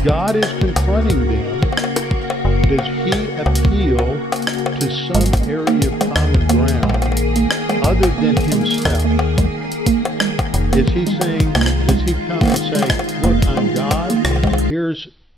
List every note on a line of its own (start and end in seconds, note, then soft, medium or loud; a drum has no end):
0.00 5.11 C#3 medium
0.00 5.11 A#3 medium
0.00 5.11 F#4 medium
0.09 kick loud
0.28 closed hi-hat soft
0.43 cross-stick loud
0.43 high bongo medium
0.61 kick loud
0.76 1.40 C#2 medium
0.76 closed hi-hat medium
0.76 high bongo medium
1.10 kick loud
1.10 closed hi-hat soft
1.63 kick loud
1.63 high bongo soft
1.73 high bongo soft
1.77 cross-stick loud
1.84 high bongo soft
1.96 closed hi-hat medium
1.96 high bongo medium
2.11 kick loud
2.30 high bongo medium
2.45 2.74 F#1 loud
2.64 kick loud
2.79 high bongo medium
3.12 kick medium
3.12 cross-stick loud
3.12 closed hi-hat medium
3.12 high bongo medium
3.46 4.09 C#2 medium
3.46 high bongo medium
3.55 closed hi-hat medium
3.65 kick loud
3.99 high bongo medium
4.32 closed hi-hat soft
4.32 high bongo medium
4.36 closed hi-hat soft
4.42 closed hi-hat soft
4.47 cross-stick loud
4.47 closed hi-hat soft
4.54 closed hi-hat soft
4.58 closed hi-hat soft
4.66 high bongo medium
4.81 closed hi-hat loud
5.14 5.43 G#1 loud
5.14 14.70 D#3 medium
5.14 5.24 G#3 loud
5.14 10.50 A#3 medium
5.14 10.50 G#4 medium
5.14 closed hi-hat medium
5.21 closed hi-hat medium
5.26 closed hi-hat medium
5.33 kick loud
5.33 closed hi-hat medium
5.33 high bongo medium
5.37 closed hi-hat soft
5.43 closed hi-hat soft
5.67 5.80 A#3 medium
5.67 closed hi-hat soft
5.67 high bongo medium
5.82 kick loud
5.82 closed hi-hat medium
6.01 6.08 G#3 loud
6.01 closed hi-hat medium
6.01 high bongo medium
6.16 6.79 D#2 medium
6.16 cross-stick loud
6.34 kick loud
6.49 6.65 A#3 medium
6.49 closed hi-hat medium
6.49 high bongo medium
6.68 closed hi-hat medium
6.83 7.46 A#1 loud
6.83 6.93 G#3 loud
6.83 kick loud
6.83 high bongo medium
6.89 high bongo medium
6.94 high bongo medium
7.02 closed hi-hat soft
7.02 high bongo soft
7.06 high bongo soft
7.12 high bongo soft
7.17 closed hi-hat medium
7.36 7.48 A#3 medium
7.36 closed hi-hat medium
7.51 cross-stick loud
7.69 7.77 G#3 loud
7.69 closed hi-hat soft
7.69 high bongo medium
7.84 8.13 G#1 loud
7.84 kick loud
7.84 closed hi-hat medium
8.03 closed hi-hat medium
8.03 high bongo medium
8.18 8.34 A#3 medium
8.37 kick loud
8.37 closed hi-hat soft
8.37 high bongo medium
8.41 closed hi-hat soft
8.44 closed hi-hat soft
8.48 8.61 G#3 loud
8.48 closed hi-hat soft
8.52 closed hi-hat medium
8.61 closed hi-hat soft
8.66 closed hi-hat soft
8.71 closed hi-hat soft
8.74 closed hi-hat soft
8.78 closed hi-hat soft
8.82 9.49 D#2 medium
8.82 kick loud
8.82 cross-stick loud
8.82 closed hi-hat soft
8.85 closed hi-hat soft
8.85 high bongo medium
8.90 closed hi-hat soft
8.95 closed hi-hat soft
9.00 closed hi-hat medium
9.04 9.17 A#3 medium
9.19 high bongo medium
9.38 9.45 G#3 loud
9.38 kick loud
9.38 closed hi-hat medium
9.72 closed hi-hat soft
9.86 10.02 A#3 medium
9.86 kick loud
9.86 closed hi-hat medium
10.05 closed hi-hat medium
10.05 high bongo medium
10.20 10.30 G#3 loud
10.20 cross-stick loud
10.39 kick loud
10.39 closed hi-hat soft
10.39 high bongo medium
10.54 10.83 F1 loud
10.54 14.70 G#3 medium
10.54 14.70 F4 medium
10.54 closed hi-hat medium
10.73 10.85 A#3 medium
10.73 closed hi-hat medium
10.73 high bongo medium
10.88 kick loud
11.06 11.14 G#3 loud
11.06 closed hi-hat soft
11.21 closed hi-hat medium
11.21 high bongo medium
11.40 kick loud
11.40 closed hi-hat medium
11.55 12.18 C2 medium
11.55 11.71 A#3 medium
11.55 cross-stick loud
11.55 high bongo medium
11.61 cross-stick loud
11.66 cross-stick medium
11.89 11.98 G#3 loud
11.89 kick loud
11.89 closed hi-hat medium
11.89 high bongo soft
12.08 closed hi-hat medium
12.41 12.54 A#3 medium
12.41 kick loud
12.41 closed hi-hat soft
12.41 high bongo soft
12.43 closed hi-hat soft
12.43 high bongo soft
12.45 closed hi-hat soft
12.45 high bongo soft
12.48 closed hi-hat soft
12.48 high bongo soft
12.50 closed hi-hat soft
12.50 high bongo soft
12.52 closed hi-hat soft
12.52 high bongo soft
12.54 closed hi-hat soft
12.54 high bongo soft
12.56 closed hi-hat medium
12.75 12.82 G#3 loud
12.75 closed hi-hat medium
12.79 closed hi-hat soft
12.82 closed hi-hat soft
12.82 high bongo medium
12.86 kick loud
12.86 cross-stick loud
12.86 closed hi-hat soft
12.90 closed hi-hat soft
12.95 closed hi-hat soft
12.99 closed hi-hat soft
12.99 high bongo medium
13.04 closed hi-hat soft
13.09 closed hi-hat soft
13.24 13.52 F1 medium
13.24 13.39 A#3 medium
13.24 closed hi-hat medium
13.42 kick loud
13.42 closed hi-hat medium
13.57 13.67 G#3 loud
13.57 high bongo soft
13.76 closed hi-hat soft
13.91 kick loud
13.91 closed hi-hat medium
13.91 high bongo medium
14.10 14.22 A#3 medium
14.10 closed hi-hat medium
14.25 14.70 C2 medium
14.25 cross-stick loud
14.25 high bongo soft
14.31 high bongo soft
14.36 high bongo soft
14.44 14.51 G#3 loud
14.44 kick loud
14.44 high bongo soft
14.47 high bongo soft
14.53 high bongo soft
14.58 closed hi-hat medium